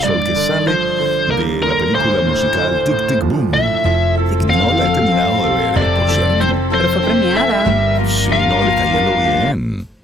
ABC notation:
X:1
M:6/8
L:1/8
Q:3/8=63
K:F
V:1 name="Lead electric guitar"
d2 c2 B B | c4 z e- | e z f4 | d2 c c2 e- |
e z f4 |]
V:2 name="String section"
z6 | z6 | [F,CA]6- | [F,CA]6 |
[G,DFB]6 |]
V:3 name="Steel-string acoustic guitar"
z6 | z6 | [F,CEA] [CEA] [F,CA] [F,CA] [F,CA] [CA] | [F,CEA] [CEA] [F,CEA] [F,CEA] [F,CEA] [CEA] |
[G,,D,F,B,DG] [F,B,DG] [F,B,DG] [G,,D,F,B,DG] [F,B,DG] [F,B,DG] |]
V:4 name="Grand piano"
G,, D, F, D, B, D, | D,, A,, D, A,, F, A,, | F, A C A C A | C, A C A C A |
G, F B F B F |]
V:5 name="Fingered electric bass" clef=bass
z6 | z6 | F,,,6 | F,,,6 |
G,,,6 |]